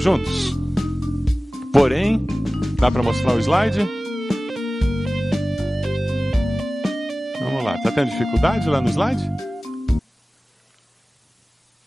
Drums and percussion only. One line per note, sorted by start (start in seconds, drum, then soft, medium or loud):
0.01 closed hi-hat medium
0.26 closed hi-hat medium
0.51 closed hi-hat medium
0.77 snare loud
0.77 closed hi-hat medium
1.02 closed hi-hat medium
1.27 kick loud
1.27 closed hi-hat medium
1.53 snare soft
1.53 closed hi-hat medium
1.78 snare loud
1.78 closed hi-hat medium
2.04 closed hi-hat medium
2.29 snare medium
2.45 snare medium
2.62 snare medium
2.78 kick medium
2.78 crash medium
3.03 closed hi-hat medium
3.28 snare loud
3.28 closed hi-hat medium
3.54 closed hi-hat medium
3.79 closed hi-hat medium
4.05 closed hi-hat medium
4.30 snare loud
4.30 closed hi-hat medium
4.56 closed hi-hat medium
4.81 kick loud
4.81 closed hi-hat medium
5.07 closed hi-hat medium
5.32 snare loud
5.32 closed hi-hat medium
5.58 closed hi-hat medium
5.83 closed hi-hat medium
6.08 closed hi-hat medium
6.34 kick loud
6.34 closed hi-hat medium
6.59 closed hi-hat medium
6.85 snare medium
6.85 closed hi-hat medium
7.10 closed hi-hat medium
7.35 closed hi-hat medium
7.60 closed hi-hat soft
7.85 snare loud
7.85 closed hi-hat medium
8.11 closed hi-hat medium
8.36 kick medium
8.36 closed hi-hat medium
8.62 closed hi-hat medium
8.87 snare loud
8.87 closed hi-hat medium
9.13 closed hi-hat medium
9.38 snare soft
9.38 closed hi-hat medium
9.63 closed hi-hat medium
9.88 kick medium
9.88 closed hi-hat medium